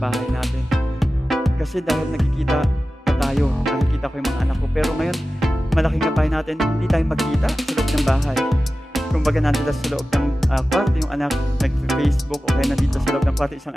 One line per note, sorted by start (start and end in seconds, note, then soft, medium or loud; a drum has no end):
0.00 0.18 A1 loud
0.12 0.25 C4 medium
0.12 0.25 E4 medium
0.12 0.25 A4 medium
0.12 0.26 B4 medium
0.12 snare loud
0.28 0.62 B1 medium
0.43 snare medium
0.71 0.95 A1 medium
0.71 0.84 C4 medium
0.71 0.84 E4 medium
0.71 0.84 A4 medium
0.71 0.85 C5 loud
0.71 kick medium
1.02 1.24 C2 loud
1.02 kick loud
1.30 1.43 C4 medium
1.30 1.43 E4 medium
1.30 1.43 G4 medium
1.30 1.43 B4 loud
1.46 1.57 B1 medium
1.46 kick loud
1.89 2.12 G1 medium
1.89 2.01 C4 medium
1.89 2.02 E4 medium
1.89 2.02 G4 medium
1.89 2.02 B4 medium
1.89 snare loud
2.19 2.53 C2 loud
2.19 kick medium
2.48 2.60 C4 medium
2.48 2.60 E4 medium
2.48 2.61 G4 medium
2.48 2.61 B4 medium
2.64 2.75 C2 medium
2.64 kick medium
3.07 3.30 G1 medium
3.07 3.19 C4 medium
3.07 3.19 E4 medium
3.07 3.20 G4 medium
3.07 3.20 B4 loud
3.07 kick medium
3.22 snare loud
3.37 3.59 F1 loud
3.37 kick loud
3.66 3.78 C4 medium
3.66 3.78 E4 medium
3.66 3.78 F4 medium
3.66 3.79 A4 loud
3.81 3.92 A1 medium
3.81 kick loud
4.24 4.48 C2 medium
4.24 4.37 C4 medium
4.24 4.37 E4 medium
4.24 4.37 F4 medium
4.24 4.38 B4 loud
4.24 snare loud
4.40 kick loud
4.55 4.88 F1 medium
4.83 4.95 C4 medium
4.83 4.96 E4 medium
4.83 4.96 F4 medium
4.83 4.96 A4 loud
4.83 snare loud
4.99 5.32 G1 medium
5.14 snare medium
5.42 5.65 F1 medium
5.42 5.54 C4 medium
5.42 5.55 E4 medium
5.42 5.55 F4 medium
5.42 5.55 A4 medium
5.42 kick medium
5.72 5.95 D2 loud
5.72 kick loud
6.01 6.13 A3 medium
6.01 6.13 D4 medium
6.01 6.14 F4 medium
6.01 6.14 A4 loud
6.16 6.28 C2 medium
6.16 kick medium
6.60 6.83 A1 medium
6.60 6.72 A3 medium
6.60 6.72 D4 medium
6.60 6.73 F4 medium
6.60 6.73 A4 loud
6.90 7.23 D2 loud
6.90 kick loud
7.18 7.31 A3 medium
7.18 7.31 D4 medium
7.18 7.31 F4 medium
7.18 7.32 A4 medium
7.18 snare medium
7.34 7.45 D2 medium
7.34 kick medium
7.49 snare medium
7.59 snare medium
7.68 snare medium
7.77 8.00 G1 medium
7.77 7.90 A3 medium
7.77 7.90 D4 medium
7.77 7.90 F4 medium
7.77 7.91 A4 loud
7.77 snare medium
7.88 snare loud
7.98 snare medium
8.08 8.30 A1 loud
8.08 kick loud
8.08 closed hi-hat medium
8.22 closed hi-hat medium
8.36 8.48 C4 medium
8.36 8.49 E4 medium
8.36 8.49 A4 medium
8.36 8.49 B4 loud
8.36 closed hi-hat medium
8.52 8.63 C2 medium
8.52 kick loud
8.66 closed hi-hat medium
8.95 9.18 E2 loud
8.95 9.07 C4 medium
8.95 9.08 E4 medium
8.95 9.08 A4 medium
8.95 9.08 C5 medium
8.95 snare loud
8.95 closed hi-hat medium
9.11 kick medium
9.25 9.59 A1 loud
9.25 closed hi-hat medium
9.54 9.66 C4 medium
9.54 9.66 E4 medium
9.54 9.67 A4 medium
9.54 9.67 D5 loud
9.54 snare loud
9.54 closed hi-hat medium
9.69 10.03 B1 medium
9.84 snare medium
9.84 closed hi-hat medium
9.99 closed hi-hat medium
10.13 10.36 A1 medium
10.13 10.25 C4 medium
10.13 10.25 E4 medium
10.13 10.25 A4 medium
10.13 10.26 B4 medium
10.13 kick medium
10.13 closed hi-hat medium
10.43 10.65 C2 loud
10.43 kick loud
10.43 closed hi-hat medium
10.57 closed hi-hat medium
10.71 10.84 C4 medium
10.71 10.84 E4 medium
10.71 10.84 G4 medium
10.71 10.85 B4 loud
10.71 closed hi-hat medium
10.87 10.98 B1 medium
10.87 kick loud
11.02 closed hi-hat medium
11.30 11.53 G1 medium
11.30 11.42 C4 medium
11.30 11.43 E4 medium
11.30 11.43 G4 medium
11.30 11.43 B4 medium
11.30 snare loud
11.30 closed hi-hat medium
11.60 11.94 C2 loud
11.60 kick medium
11.60 closed hi-hat medium
11.89 12.01 C4 medium
11.89 12.02 E4 medium
11.89 12.02 G4 medium
11.89 12.02 B4 loud
11.89 closed hi-hat medium
12.05 12.16 C2 medium
12.05 kick medium
12.19 closed hi-hat medium
12.34 closed hi-hat medium
12.48 12.71 G1 medium
12.48 12.60 C4 medium
12.48 12.60 E4 medium
12.48 12.61 G4 medium
12.48 12.61 B4 loud
12.48 kick medium
12.48 closed hi-hat medium
12.64 snare loud
12.78 13.01 F1 loud
12.78 kick loud
12.78 closed hi-hat medium
12.93 closed hi-hat medium
13.07 13.19 C4 medium
13.07 13.19 E4 medium
13.07 13.20 F4 medium
13.07 13.20 A4 loud
13.07 closed hi-hat medium
13.22 13.33 A1 medium
13.22 kick loud
13.37 closed hi-hat medium